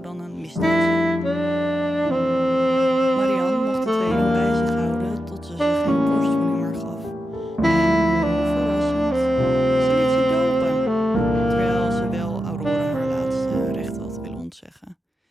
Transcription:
0.00 0.54 C3 medium
0.00 0.56 G3 soft
0.00 0.57 A3 soft
0.00 0.58 C4 soft
0.00 0.58 D4 soft
0.00 0.60 E4 medium
0.56 4.10 F2 soft
0.56 4.10 F3 soft
0.56 4.11 G3 soft
0.56 4.11 A3 soft
0.60 4.12 D4 medium
0.60 1.16 E4 loud
1.24 2.12 D4 medium
2.05 4.08 E3 soft
2.05 4.12 C4 soft
2.11 3.85 C4 loud
3.86 4.13 A3 medium
4.07 5.84 E2 medium
4.07 5.85 E3 soft
4.12 5.85 G3 soft
4.12 5.22 A#3 medium
4.12 5.85 A#3 soft
4.17 5.89 D4 medium
5.60 5.90 D4 medium
5.86 7.61 A2 soft
5.86 7.61 E3 soft
5.86 7.61 G3 soft
5.86 7.61 A#3 soft
5.86 7.62 C#4 medium
5.86 6.74 C#4 medium
6.74 7.29 E4 soft
7.04 7.49 G4 soft
7.33 7.78 A4 soft
7.58 11.12 D2 medium
7.58 11.13 D3 medium
7.58 11.14 F3 medium
7.58 11.14 C4 medium
7.64 8.24 E4 loud
7.64 11.15 E4 medium
8.23 9.13 D4 medium
9.12 10.89 C4 loud
9.37 11.13 C3 soft
9.37 11.14 G3 soft
9.37 11.14 D4 soft
9.37 11.15 F4 soft
10.87 11.17 A3 medium
11.14 14.44 C2 soft
11.14 14.44 G2 soft
11.14 14.44 A#2 soft
11.14 14.44 E3 soft
11.14 12.26 A#3 medium
11.14 14.44 D4 soft
11.14 14.44 A4 medium
12.65 12.95 D4 medium
12.94 13.81 C4 medium
13.51 14.44 A2 soft
13.51 14.44 G3 soft
13.51 14.44 C4 soft
13.51 14.44 E4 soft
13.51 14.44 A#4 soft

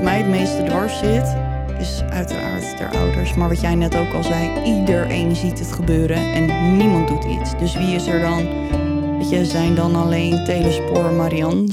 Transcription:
0.05 0.98 E2 medium
0.05 0.38 G4 loud
0.09 1.02 C3 medium
0.39 0.69 D4 loud
0.70 1.98 C4 loud
1.02 1.95 C2 medium
1.02 1.97 C3 medium
1.36 1.68 G3 soft
1.69 5.50 G3 medium
1.98 2.92 D2 medium
1.98 2.93 C3 medium
2.30 2.62 E4 loud
2.62 2.93 G4 medium
2.93 3.88 C2 medium
2.93 3.25 C3 medium
2.93 3.90 A4 loud
3.25 3.58 B2 medium
3.58 3.90 A2 medium
3.90 4.83 G1 medium
3.90 4.84 G2 medium
3.90 4.23 G4 loud
4.25 4.56 E4 loud
4.56 4.87 D4 loud
4.86 5.80 A1 loud
4.86 5.81 G2 medium
4.86 5.20 B3 medium
5.18 6.15 G4 soft
5.51 7.71 B3 soft
5.82 6.77 B1 medium
5.82 7.71 G2 medium
6.16 6.48 E4 loud
6.49 6.79 G4 loud
6.78 7.72 C2 medium
6.78 7.09 A2 medium
6.78 7.75 A4 loud
7.09 7.40 B2 medium
7.41 7.74 C3 medium
7.74 8.68 D2 medium
7.74 8.69 D3 medium
7.74 8.07 F4 loud
8.07 8.39 E4 loud
8.38 8.71 D4 medium
8.70 9.65 E2 medium
8.70 9.64 D3 medium
8.70 9.01 D4 loud
9.02 9.33 D4 soft
9.34 9.50 B3 medium
9.50 10.30 D4 soft
9.65 10.60 F#2 medium
9.65 10.62 D3 medium
10.32 10.63 F4 loud
10.62 11.54 E2 medium
10.62 11.54 D3 medium
10.62 10.95 A#4 loud
10.95 11.54 C5 loud
11.29 11.54 D4 soft

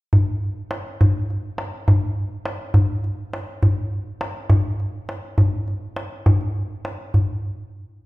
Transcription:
0.13 tombak dum medium
0.71 tombak tek medium
1.01 tombak dum medium
1.30 tombak ka soft
1.58 tombak tek medium
1.88 tombak dum medium
2.45 tombak tek medium
2.74 tombak dum medium
3.04 tombak ka soft
3.33 tombak tek medium
3.63 tombak dum medium
4.21 tombak tek medium
4.50 tombak dum medium
4.80 tombak ka soft
5.09 tombak tek medium
5.38 tombak dum medium
5.68 tombak ka soft
5.96 tombak tek medium
6.26 tombak dum medium
6.41 tombak ka soft
6.85 tombak tek medium
7.14 tombak dum medium

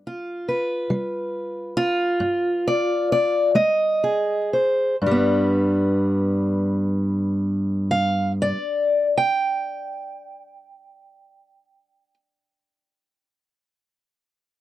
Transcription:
0.00 0.39 G2 medium
0.07 1.76 F4 soft
0.48 2.64 B4 soft
0.90 1.67 G3 medium
1.77 3.56 F4 loud
2.20 3.00 G2 medium
2.68 3.11 D5 medium
3.12 3.55 D5 medium
3.55 4.41 G#3 medium
3.55 4.51 D#5 medium
4.04 4.95 G#4 soft
4.53 4.95 C5 soft
5.02 8.52 G2 medium
5.06 8.56 G3 medium
5.11 8.61 B3 medium
7.91 8.31 F5 medium
8.42 9.06 D5 medium
9.17 12.14 G5 medium

